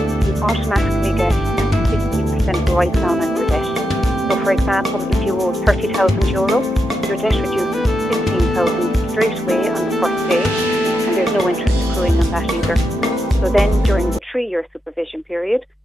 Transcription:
Already playing: D2 E3 A3 B3 D4 E4 G4 A4 B4 D5
0.09 shaker
0.21 kick, shaker
0.35 high conga, shaker
0.49 cross-stick, low conga, shaker
0.63 shaker
0.75 G1 A3 D4 E4 G4 B4, kick, low conga, shaker
0.90 shaker
1.03 high conga, shaker
1.18 A4, shaker
1.31 G4, kick, shaker
1.45 high conga, shaker
1.58 G1, cross-stick, high conga, shaker
1.72 E4, mid tom, high conga, shaker
1.85 kick, low conga, shaker
1.99 high conga, shaker
2.11 D2 A3 D4 E4 G4 A4, shaker
2.27 shaker
2.40 kick, shaker
2.54 cross-stick, high conga, shaker
2.67 kick, cross-stick, high conga, low conga, shaker
2.81 shaker
2.93 G3 A3 C4 E4 G4 A4 A#4, kick, low conga, shaker
3.03 B4
3.09 shaker
3.21 high conga, shaker
3.35 C4 G4 A4, shaker
3.49 G4, kick, shaker
3.63 high conga, shaker
3.76 C4 G4 A4, cross-stick, high conga, shaker
3.90 mid tom, high conga, shaker
4.03 C4 G4 A4, kick, low conga, shaker
4.17 high conga, shaker
4.29 A3 C4 E4 G4 B4, cross-stick, shaker
4.45 C4 G4 A4, shaker
4.58 kick, shaker
4.72 high conga, shaker
4.85 cross-stick, low conga, shaker
5.00 shaker
5.11 A3 C4 E4 G4 A4, kick, low conga, shaker
5.27 shaker
5.40 high conga, shaker
5.54 C4 G4 A4, shaker
5.67 kick, shaker
5.81 high conga, shaker
5.94 C4 G4 A4, cross-stick, high conga, shaker
6.08 mid tom, high conga, shaker
6.21 C4 G4 A4, kick, low conga, shaker
6.36 high conga, shaker
6.47 A3 C4 E4 G4 C5, cross-stick, shaker
6.63 C4 G4 A4, shaker
6.76 kick, shaker
6.90 cross-stick, high conga, shaker
7.03 cross-stick, low conga, shaker
7.18 shaker
7.25 A4
7.29 E3 A3 B3 D4 E4 G4 A4 B4, kick, low conga, shaker
7.45 shaker
7.58 high conga, shaker
7.72 B3 E4 A4 B4, shaker
7.85 A4, kick, shaker
7.99 high conga, shaker
8.12 B3 E4 A4, cross-stick, high conga, shaker
8.27 mid tom, high conga, shaker
8.39 B3 E4 A4, kick, low conga, shaker
8.54 high conga, shaker
8.66 A3 D4 E4 G4 B4, cross-stick, shaker
8.81 B3 E4 A4, shaker
8.94 kick, shaker
9.08 high conga, shaker
9.21 cross-stick, low conga, shaker
9.36 shaker
9.47 A3 B3 D4 E4 G4 G#4 A4, noise sweep, low conga, shaker
9.58 A4
9.63 shaker
9.76 high conga, shaker
9.90 B3 E4 A4, shaker
10.03 G4, shaker
10.17 high conga, shaker
10.30 B3 E4 A4, cross-stick, high conga, shaker
10.45 mid tom, high conga, shaker
10.58 B3 E4 A4, low conga, shaker
10.72 high conga, shaker
10.84 A3 D4 E4 G4 A4, shaker
10.94 B4
10.99 B3 E4 A4, shaker
11.12 shaker
11.27 cross-stick, high conga, shaker
11.40 cross-stick, high conga, low conga, shaker
11.54 shaker
11.66 A1 E3 G3 A3 B3 C4 E4 G4 B4, kick, crash, low conga
11.73 C4
11.81 shaker
11.94 open hi-hat, high conga, shaker
12.08 C2, shaker
12.21 kick, hi-hat pedal, shaker
12.36 high conga, shaker
12.49 G1, cross-stick, open hi-hat, high conga, shaker
12.63 mid tom, high conga, shaker
12.76 kick, hi-hat pedal, low conga, shaker
12.90 high conga, shaker
13.02 A3 C4 E4 G4 A#4, cross-stick, open hi-hat, shaker
13.12 B4
13.18 shaker
13.31 A1, kick, hi-hat pedal, shaker
13.45 high conga, shaker
13.58 G1, cross-stick, open hi-hat, high conga, low conga, shaker
13.72 G1, shaker
13.84 A1 A3 C4 E4 G4 A4 B4, kick, hi-hat pedal, low conga, shaker
13.99 shaker
14.12 open hi-hat, high conga, shaker

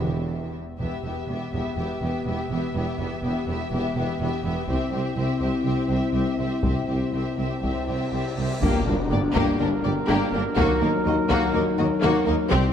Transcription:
Already playing: E1 E2 B3 G4 E5
0.04 taiko mid
0.79 E1 E2 B3 G4 E5, taiko
1.03 E1 E2 B3 G4 E5
1.28 E1 E2 B3 G4 E5
1.52 E1 E2 B3 G4 E5, taiko
1.76 E1 E2 B3 G4 E5
2.01 E1 E2 B3 G4 E5
2.25 E1 E2 B3 G4 E5
2.49 E1 E2 B3 G4 E5
2.74 E1 E2 B3 G4 E5
2.98 E1 E2 B3 G4 E5
3.22 E1 E2 B3 G4 E5
3.47 E1 E2 B3 G4 E5
3.71 E1 E2 B3 G4 E5
3.96 E1 E2 B3 G4 E5
4.19 E1 E2 B3 G4 E5
4.44 E1 E2 B3 G4 E5
4.68 C2 C4 E4 G4 E5, taiko
4.92 C2 C4 G4 E5
5.16 C2 C4 G4 E5
5.40 C2 C4 G4 E5
5.64 C2 C4 G4 E5
5.88 C2 C4 G4 E5
6.13 C2 C4 G4 E5
6.38 C2 C4 G4 E5
6.63 C2 C4 G4 E5, taiko, cymbal swell
6.88 C2 C4 G4 E5
7.12 C2 C4 G4 E5
7.38 C2 C4 G4 E5
7.62 C2 C4 G4 E5, taiko
7.86 C2 C4 G4 E5
8.11 C2 C4 G4 E5
8.36 C2 C4 G4 E5
8.61 G1 G2 G3 A#3 D4 G4 A#4, taiko, tam-tam, impact
8.86 G1 G2 A#3 D4 A#4
9.11 G1 G2 A#3 G4 D5
9.35 G1 G2 A#3 G4, taiko
9.59 G1 G2 A#3 D4 A#4
9.84 G1 G2 A#3 G4 D5
10.08 G1 G2 A#3 G4
10.33 G1 G2 A#3 D4 A#4
10.57 D#2 F#3 A#3 D#4 F#4, taiko
10.81 D#2 A#3 D#4 A#4
11.05 D#2 A#3 F#4 D#5
11.29 D#2 A#3 F#4, taiko
11.54 D#2 A#3 D#4 A#4
11.77 D#2 A#3 F#4 D#5
12.02 D#2 A#3 F#4
12.26 D#2 A#3 D#4 A#4
12.50 C2 G3 C4 E4 G4 C5, taiko

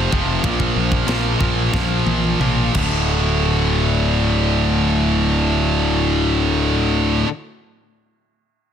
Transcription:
Already playing: F2 C3 F3
0.12 F1 F2 C3 F3, kick
0.44 A#1 A#2 F3 A#3, kick, ride bell
0.60 kick
0.76 A#1
0.92 kick
1.07 A#1 A#2 F3 A#3, snare, ride bell
1.39 A#1 A#2 F3 A#3, kick
1.72 A#1 A#2 F3 A#3, kick, snare
2.06 A#1, high tom
2.24 high tom
2.40 A#1 A#2 F3 A#3, mid tom
2.74 D1 D2 A2 D3, kick, crash

